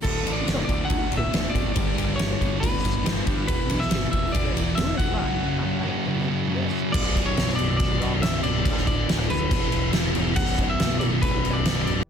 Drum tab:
CC |x---------------|----------------|----------------|----------------|
RD |--x-x-x-x-x-x-x-|x-x-x-x-x-x-x-x-|x-x-x-x-x-x-x-x-|----------------|
SD |----o-------o---|----o-------o---|----o-------o---|----------------|
BD |o-----o-o-----o-|o-----o-o-o---o-|o-----o-o-----o-|----------------|

CC |x-x-x-x-x-x-x-x-|x-x-x-x-x-x-x-x-|x-x-x-x-x-x-x-x-|
RD |----------------|----------------|----------------|
SD |----oo------o---|-o--oo------o---|----o-------o---|
BD |o-o-----o-------|o-o-----o-------|o-o-----o-------|